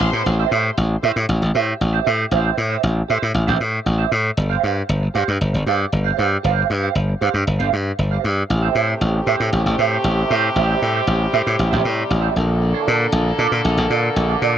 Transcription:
Already playing: french horn section B2 C3 G4, string section C5 C6
0.00 slap bass A1, muted clean electric guitar stroke
0.13 slap bass A2, clean electric guitar C4 G4 B4
0.26 slap bass A1, muted clean electric guitar stroke
0.40 clean electric guitar G4 C5 E5
0.51 slap bass A2, clean electric guitar G4 C5 E5
0.64 muted clean electric guitar stroke
0.77 slap bass A1
0.91 muted clean electric guitar stroke
1.03 slap bass A2, clean electric guitar G4 C5 E5
1.16 slap bass A2, muted clean electric guitar stroke
1.29 slap bass A1
1.41 slap bass A1, muted clean electric guitar stroke
1.54 slap bass A2, clean electric guitar G4 C5 E5
1.67 muted clean electric guitar stroke
1.80 slap bass A1, muted clean electric guitar stroke
1.93 clean electric guitar G4 C5 E5
2.04 slap bass A2, clean electric guitar G4 C5 E5
2.19 muted clean electric guitar stroke
2.31 slap bass A1, clean electric guitar G4 C5 E5
2.56 slap bass A2, muted clean electric guitar stroke
2.69 clean electric guitar G4 C5 E5
2.82 slap bass A1, muted clean electric guitar stroke
2.96 muted clean electric guitar stroke
3.08 slap bass A2, clean electric guitar G4 C5 E5
3.22 slap bass A2, muted clean electric guitar stroke
3.34 slap bass A1, muted clean electric guitar stroke
3.47 slap bass A1, clean electric guitar G4 C5 E5
3.60 slap bass A2, muted clean electric guitar stroke
3.72 muted clean electric guitar stroke
3.85 slap bass A1, muted clean electric guitar stroke
3.98 clean electric guitar G4 C5 E5
4.11 slap bass A2, muted clean electric guitar stroke
4.24 muted clean electric guitar stroke
4.37 slap bass G1, muted clean electric guitar stroke
4.50 clean electric guitar G4 C5 F5
4.63 slap bass G2, clean electric guitar G4 C5 F5
4.76 muted clean electric guitar stroke
4.89 slap bass G1
5.02 muted clean electric guitar stroke
5.14 slap bass G2, clean electric guitar G4 C5 F5
5.27 slap bass G2, muted clean electric guitar stroke
5.41 slap bass G1
5.53 slap bass G1, muted clean electric guitar stroke
5.66 slap bass G2, clean electric guitar G4 C5 F5
5.79 muted clean electric guitar stroke
5.92 slap bass G1, muted clean electric guitar stroke
6.04 clean electric guitar G4 C5 F5
6.17 slap bass G2, clean electric guitar G4 C5 F5
6.30 muted clean electric guitar stroke
6.43 slap bass G1, clean electric guitar G4 C5 F5
6.69 slap bass G2, muted clean electric guitar stroke
6.81 clean electric guitar G4 C5 F5
6.94 slap bass G1, muted clean electric guitar stroke
7.08 muted clean electric guitar stroke
7.21 slap bass G2, clean electric guitar G4 C5 F5
7.33 slap bass G2, muted clean electric guitar stroke
7.47 slap bass G1, muted clean electric guitar stroke
7.59 slap bass G1, clean electric guitar G4 C5 F5
7.73 slap bass G2, muted clean electric guitar stroke
7.85 muted clean electric guitar stroke
7.99 slap bass G1, muted clean electric guitar stroke
8.11 clean electric guitar G4 C5 F5
8.24 slap bass G2
8.37 muted clean electric guitar stroke
8.50 slap bass A1, french horn section C3 A3 G4, muted clean electric guitar stroke
8.63 clean electric guitar G4 C5 E5
8.75 slap bass A2, clean electric guitar G4 C5 E5
8.88 muted clean electric guitar stroke
9.01 slap bass A1
9.14 muted clean electric guitar stroke
9.26 slap bass A2, clean electric guitar G4 C5 E5
9.39 slap bass A2, muted clean electric guitar stroke
9.53 slap bass A1
9.66 slap bass A1, muted clean electric guitar stroke
9.78 slap bass A2, clean electric guitar G4 C5 E5
9.91 muted clean electric guitar stroke
10.04 slap bass A1, muted clean electric guitar stroke
10.17 clean electric guitar G4 C5 E5
10.30 slap bass A2, clean electric guitar G4 C5 E5
10.43 muted clean electric guitar stroke
10.56 slap bass A1, french horn section G3, clean electric guitar G4 C5 E5
10.81 slap bass A2, muted clean electric guitar stroke
10.94 clean electric guitar G4 C5 E5
11.07 slap bass A1, muted clean electric guitar stroke
11.19 muted clean electric guitar stroke
11.33 slap bass A2, clean electric guitar G4 C5 E5
11.45 slap bass A2, muted clean electric guitar stroke
11.58 slap bass A1, muted clean electric guitar stroke
11.71 slap bass A1, clean electric guitar G4 C5 E5
11.84 slap bass A2, muted clean electric guitar stroke
11.96 muted clean electric guitar stroke
12.09 slap bass A1, muted clean electric guitar stroke
12.21 clean electric guitar G4 C5 E5
12.35 slap bass A#1, french horn section D3 A#3 A4, muted clean electric guitar stroke
12.48 muted clean electric guitar stroke
12.60 muted clean electric guitar stroke
12.73 clean electric guitar F4 A4 D5
12.86 slap bass A#2, clean electric guitar F4 A4 D5
12.98 muted clean electric guitar stroke
13.12 slap bass A#1
13.25 muted clean electric guitar stroke
13.38 slap bass A#2, clean electric guitar F4 A4 D5
13.51 slap bass A#2, muted clean electric guitar stroke
13.65 slap bass A#1
13.77 slap bass A#1, muted clean electric guitar stroke
13.90 slap bass A#2, clean electric guitar F4 A4 D5
14.03 muted clean electric guitar stroke
14.16 slap bass A#1, muted clean electric guitar stroke
14.28 clean electric guitar F4 A4 D5
14.42 slap bass A#2, clean electric guitar F4 A4 D5

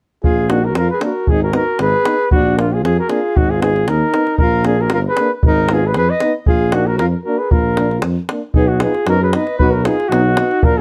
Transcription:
0.24 tuba A#1, alto saxophone F4, flugelhorn G#4, davul low
0.50 euphonium A#3, trombone D4, alto saxophone D#4, flugelhorn F#4, davul high
0.65 alto saxophone F#4, flugelhorn A#4
0.74 tuba F2, flugelhorn A#4, davul high
0.79 alto saxophone F4
0.90 alto saxophone G#4, flugelhorn B4
1.01 euphonium A#3, trombone D4, flugelhorn A#4, davul high
1.06 alto saxophone F#4
1.27 tuba G#1, alto saxophone D#4, flugelhorn G#4, davul low
1.43 alto saxophone F#4, flugelhorn A#4
1.53 euphonium B3, trombone D#4, flugelhorn A#4, davul high
1.58 alto saxophone F#4
1.79 tuba G#1, alto saxophone G#4, flugelhorn B4, davul high
2.04 euphonium B3, trombone D#4, davul high
2.31 tuba A#1, alto saxophone D4, flugelhorn F#4, davul low
2.56 euphonium A#3, trombone D4, alto saxophone D4, flugelhorn F4, davul high
2.72 alto saxophone F4, flugelhorn G#4
2.84 tuba F2, alto saxophone F4, flugelhorn G#4, davul high
2.99 alto saxophone F#4, flugelhorn A#4
3.08 euphonium A#3, trombone D4, alto saxophone F4, flugelhorn G#4, davul high
3.36 tuba G#1, alto saxophone D#4, flugelhorn F#4, davul low
3.50 alto saxophone F4, flugelhorn G#4
3.60 euphonium B3, trombone D#4, flugelhorn G#4, davul high
3.64 alto saxophone F4
3.76 davul high
3.88 tuba D#2, alto saxophone D#4, flugelhorn A#4, davul high
4.13 euphonium B3, trombone D#4, davul high
4.27 davul high
4.38 tuba A#1, alto saxophone F4, flugelhorn A#4, davul low
4.65 euphonium A#3, trombone D4, flugelhorn G#4, davul high
4.69 alto saxophone F4
4.81 alto saxophone F#4, flugelhorn A#4
4.90 tuba G1, alto saxophone F4, davul high
4.94 flugelhorn A#4
5.07 alto saxophone G#4, flugelhorn B4
5.17 euphonium A#3, trombone D4, davul high
5.43 tuba G#1, alto saxophone D#4, flugelhorn A#4, davul low
5.69 euphonium B3, trombone D#4, alto saxophone F4, davul high
5.73 flugelhorn G#4
5.85 alto saxophone G#4, flugelhorn B4
5.94 tuba F2, alto saxophone G#4, flugelhorn B4, davul high
6.09 alto saxophone B4, flugelhorn D#5
6.20 euphonium B3, trombone D#4, davul high
6.46 tuba A#1, alto saxophone F4, flugelhorn G#4, davul low
6.72 euphonium A#3, trombone D4, alto saxophone D#4, flugelhorn F#4, davul high
6.87 alto saxophone F#4, flugelhorn A#4
6.99 tuba F2, alto saxophone F4, flugelhorn A#4, davul high
7.24 euphonium A#3, trombone D4, alto saxophone F#4, flugelhorn A#4
7.38 alto saxophone G#4, flugelhorn B4
7.51 tuba A#1, alto saxophone F4, flugelhorn A#4, davul low
7.77 euphonium A#3, trombone D4, davul high
7.91 davul high
8.02 tuba F2, davul high
8.29 euphonium A#3, trombone D4, davul high
8.54 tuba B1, euphonium B3, alto saxophone D#4, trombone D#4, flugelhorn G#4, davul low
8.68 alto saxophone D#4, flugelhorn F#4
8.80 euphonium B3, trombone D#4, alto saxophone F4, flugelhorn G#4, davul high
8.95 davul high
9.07 tuba F#2, euphonium B3, trombone D#4, alto saxophone F#4, flugelhorn A#4, davul high
9.22 alto saxophone G#4, flugelhorn B4
9.33 euphonium B3, trombone D#4, alto saxophone B4, flugelhorn D#5, davul high
9.47 davul high
9.58 tuba B1, euphonium B3, trombone D#4, alto saxophone F#4, flugelhorn B4, davul low
9.71 flugelhorn A#4
9.76 alto saxophone F#4
9.85 euphonium B3, trombone D#4, alto saxophone F4, flugelhorn G#4, davul high
10.00 davul high
10.09 tuba B1, alto saxophone D#4, flugelhorn F#4, davul high
10.13 euphonium B3, trombone D#4
10.37 euphonium B3, trombone D#4, davul high
10.51 davul high
10.63 tuba A#1, euphonium A#3, trombone D4, alto saxophone F4, flugelhorn A#4, davul low

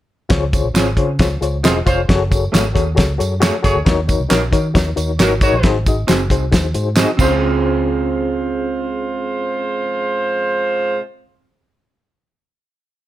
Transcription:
0.29 fingered electric bass C#2, reed electric piano C#3 F4 G#4 C5 C#5, kick, snare, closed hi-hat
0.53 reed electric piano F4 G#4 C5 C#5, kick, closed hi-hat, tambourine
0.64 fingered electric bass A#1
0.74 fingered electric bass G#1, clean electric guitar C4 F4 G#4, reed electric piano F4 G#4 C5 C#5, snare, clap, closed hi-hat, tambourine
0.97 fingered electric bass C#3, reed electric piano F4 G#4 C5 C#5, kick, closed hi-hat
1.19 fingered electric bass C#2, reed electric piano F4 G#4 C5 C#5, kick, snare, closed hi-hat, tambourine
1.41 fingered electric bass C#2, reed electric piano F4 G#4 C5 C#5, closed hi-hat, tambourine
1.63 fingered electric bass E1, horn section G#3 F4 C5, clean electric guitar C4 F4 G#4, reed electric piano F4 G#4 C5 D#5, snare, clap, closed hi-hat, tambourine
1.86 fingered electric bass F1, horn section G#3 F4 C5, reed electric piano F4 G#4 C5 C#5, kick, closed hi-hat, tambourine
2.09 fingered electric bass F#1, reed electric piano F#4 G#4 A4 C#5, kick, snare, closed hi-hat
2.30 reed electric piano F#4 G#4 A4 C#5, kick, closed hi-hat, tambourine
2.52 fingered electric bass G#1, clean electric guitar A3 C#4 G#4, reed electric piano F#4 G#4 A4 C#5, snare, clap, closed hi-hat, tambourine
2.73 fingered electric bass D#2, reed electric piano F#4 G#4 A4 C#5, kick, closed hi-hat, tambourine
2.95 fingered electric bass C#2, reed electric piano F#4 G#4 A4 C#5, kick, snare, closed hi-hat
3.00 tambourine
3.18 fingered electric bass F#2, reed electric piano F#4 G#4 A4 C#5, closed hi-hat, tambourine
3.40 horn section A3 G#4 C#5, clean electric guitar A3 C#4 G#4, reed electric piano F#4 G#4 A4 C#5, snare, clap, closed hi-hat, tambourine
3.62 fingered electric bass F#1, horn section A3 G#4 C#5, reed electric piano F#4 G#4 A4 C#5, kick, snare, closed hi-hat, tambourine
3.76 fingered electric bass D2
3.85 fingered electric bass D#2, reed electric piano D#3 D#4 F#4 A#4 C#5, kick, snare, closed hi-hat, tambourine
4.07 reed electric piano D#4 F#4 A#4 C#5, kick, closed hi-hat, tambourine
4.20 fingered electric bass C2
4.29 fingered electric bass A#1, clean electric guitar C#4 F#4 A#4, reed electric piano D#4 F#4 A#4 C#5, snare, clap, closed hi-hat, tambourine
4.52 fingered electric bass D#3, reed electric piano D#4 F#4 A#4 C#5, kick, closed hi-hat, tambourine
4.74 fingered electric bass D#2, reed electric piano D#4 F#4 A#4 C#5, kick, snare, closed hi-hat, tambourine
4.96 fingered electric bass D#2, reed electric piano D#4 F#4 A#4 C#5, closed hi-hat, tambourine
5.19 fingered electric bass G#1, horn section A#3 F#4 C#5, clean electric guitar C#4 F#4 A#4, reed electric piano D#4 F#4 A#4 C#5, snare, clap, closed hi-hat, tambourine
5.41 horn section G#3 F#4 C#5, reed electric piano D#4 F#4 A#4 C#5, kick, closed hi-hat, tambourine
5.52 fingered electric bass A#1
5.63 fingered electric bass G#1, reed electric piano G#2 D#4 F#4 G#4 C5, kick, snare, closed hi-hat
5.86 reed electric piano D#4 F#4 G#4 D#5, kick, closed hi-hat, tambourine
6.07 fingered electric bass F#1, clean electric guitar C4 F#4 G#4, reed electric piano D#4 F#4 G#4 C5, snare, clap, closed hi-hat, tambourine
6.30 fingered electric bass C2, reed electric piano D#4 F#4 G#4 C5, kick, closed hi-hat, tambourine
6.51 fingered electric bass D#2, reed electric piano D#4 F#4 G#4 C5, kick, snare, closed hi-hat, tambourine
6.74 fingered electric bass G#2, reed electric piano D#4 F#4 G#4 C5, closed hi-hat, tambourine
6.96 horn section G#3 F#4 C5, clean electric guitar C4 F#4 G#4, reed electric piano D#4 F#4 G#4 D#5, snare, clap, closed hi-hat, tambourine
7.16 reed electric piano C#2 C#4 F4 G#4, fingered electric bass C#2, horn section G#3 F4 C5, clean electric guitar C4 F4, kick, crash, tambourine
7.21 clean electric guitar G#4, reed electric piano C5

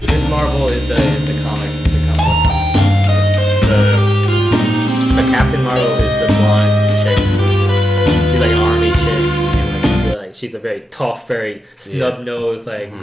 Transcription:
0.08 fingered electric bass C2, clean electric guitar C3 D#3 A#3 D4, tonewheel organ A#3 D4 D#4 C5, kick, ride
0.39 ride
0.68 ride
0.96 fingered electric bass D2, clean electric guitar C3 D#3 A#3 D4, snare, ride
1.26 ride
1.56 snare, ride
1.85 fingered electric bass D#2, kick, ride
2.15 ride
2.19 lead electric guitar A#5
2.45 kick, ride
2.50 lead electric guitar G5
2.74 fingered electric bass G2, clean electric guitar C3 D#3 A#3 D4, snare, ride
2.79 lead electric guitar F5
3.04 ride
3.09 lead electric guitar D#5
3.34 ride
3.38 lead electric guitar C5
3.62 clean electric guitar G#2 G3 C4 D#4, fingered electric bass G#2, horn section G3 G#3 C4 G4, tonewheel organ G#3 D#4 G4 C5, kick, ride
3.67 lead electric guitar A#4
3.93 ride
3.98 lead electric guitar G4
4.23 ride
4.28 lead electric guitar F4
4.51 clean electric guitar G#2 G3 C4 D#4, fingered electric bass A#2, snare, ride
4.57 lead electric guitar D#4
4.82 ride
4.88 lead electric guitar C4
5.11 kick, snare, ride
5.40 fingered electric bass C3, kick, ride
5.70 ride
5.76 lead electric guitar D#5
5.99 kick, ride
6.28 fingered electric bass G#2, clean electric guitar G#2 G3 C4 D#4, snare, ride
6.58 ride
6.88 snare, ride
7.07 lead electric guitar B4
7.17 clean electric guitar G2 F3 B3 D4, fingered electric bass G2, horn section F3 G3 B3 F4, tonewheel organ G3 D4 F4 B4, kick, ride
7.39 lead electric guitar G4
7.47 ride
7.69 lead electric guitar B4
7.77 ride
7.98 lead electric guitar B4
8.06 fingered electric bass D#2, clean electric guitar G2 F3 B3 D4, snare, ride
8.36 ride
8.41 lead electric guitar F4
8.65 ride
8.94 fingered electric bass D2, kick, ride
9.24 ride
9.53 kick, ride
9.83 fingered electric bass B1, clean electric guitar G2 F3 B3 D4, snare, ride

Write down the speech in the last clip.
Miss Marvel is the is the comic the Kamala Khan. Um, The but Captain Marvel is the blonde chick who just she's like an army chick and Mhm. like she's really like she's a very tough, very snub nosed like Mhm.